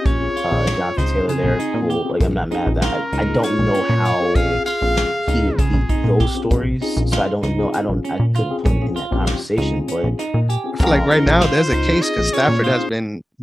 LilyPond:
<<
  \new Staff \with { instrumentName = "Trumpet" } { \time 7/8 \key bes \dorian \tempo 4 = 98 des''4. c''8 aes'4 r8 | r4 bes'4 des''4. | f''8 f''4. aes'4 r8 | r2. r8 |
r2. r8 | bes'4 c''4 ees''8 des''8 c''8 | }
  \new Staff \with { instrumentName = "Tine electric piano" } { \time 7/8 \key bes \dorian << { r2. r8 | r2. r8 | r2. r8 | r2. r8 |
r2 r8 ees''8 aes''8 | r2. r8 | } \\ { r16 <c' des' f' aes'>16 r16 <c' des' f' aes'>8 r16 <des c' f' aes'>4 r8. <c' des' f' aes'>16~ | <c' des' f' aes'>16 r16 <c' des' f' aes'>8. r8 <bes des' f' aes'>4 r8 <c' des' f' aes'>16 | r16 <c' des' f' aes'>16 r16 <c' des' f' aes'>8 r16 <des c' f' aes'>4 r8. <c' des' f' aes'>16~ | <c' des' f' aes'>16 r16 <c' des' f' aes'>8. r8 <c' des' f' aes'>4 r8 <c' des' f' aes'>16 |
r16 <c' des' f' aes'>16 r16 <c' des' f' g'>8 r16 <c' des' f' aes'>4 r8. <c' des' f' aes'>16~ | <c' des' f' aes'>16 r16 <des' f' aes' c''>8. r8 <c' des' f' aes'>4 r8 <c' des' f' aes'>16 | } >> }
  \new Staff \with { instrumentName = "Vibraphone" } { \time 7/8 \key bes \dorian f'4. ees'8 c'4 r8 | r4 des'4 f'4. | aes'8 aes'4. c'4 r8 | r2. r8 |
r2. r8 | des'4 f'4 aes'8 f'8 ees'8 | }
  \new Staff \with { instrumentName = "Clean electric guitar" } { \time 7/8 \key bes \dorian des'8 f'4 ees'8 des8 ees'8 g'8 | r8 ees'8 f'8 ees'4 des'8 f'8 | des'8 f'4 ees'8 des8 ees'8 g'8 | r8 ees'8 f'8 ees'4 des'8 f'8 |
des'8 f'4 ees'8 des'8 ees'8 g'8 | r8 ees'8 f'8 ees'4 des'8 f'8 | }
  \new Staff \with { instrumentName = "Analog synth bass" } { \clef bass \time 7/8 \key bes \dorian bes,,8 r16 bes,,8 r16 des,8 r16 bes,,16 r16 bes,8 r16 | bes,,8 r16 bes,,8 r16 des,8 r16 bes,,16 r16 bes,8 r16 | bes,,8 r16 bes,,8 r16 des,8 r16 bes,,16 r16 bes,8 r16 | bes,,8 r16 bes,,8 r16 des,8 r16 bes,,16 r16 bes,8 r16 |
bes,,8 r16 bes,,8 r16 des,8 r16 bes,,16 r16 bes,8 r16 | bes,,8 r16 bes,,8 r16 des,8 r16 bes,,16 r16 bes,8 r16 | }
  \new DrumStaff \with { instrumentName = "Drums" } \drummode { \time 7/8 <hh bd>8 hh8 <hh sn>8 <hh sn>8 hh8 hh8 hh8 | <hh bd>8 hh8 <hh sn>8 hh8 <hh sn>8 hh8 hh8 | <hh bd>8 hh8 <hh sn>8 hh8 <hh bd sn>8 <hh bd>8 <hh bd sn>8 | <hh bd>8 hh8 <hh sn>8 <hh sn>8 hh8 hh8 hh8 |
<hh bd>8 hh8 <hh sn>8 hh8 hh8 <hh sn>8 hh8 | <hh bd>8 hh8 <hh sn>8 hh8 hh8 hh8 hh8 | }
>>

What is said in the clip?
uh Jonathan Taylor there, cool. Like I'm not mad at that. I, I don't know how he would beat those stories. So I don't know. I don't I couldn't put him in that conversation, but I feel like right um now there's a case because Stafford has been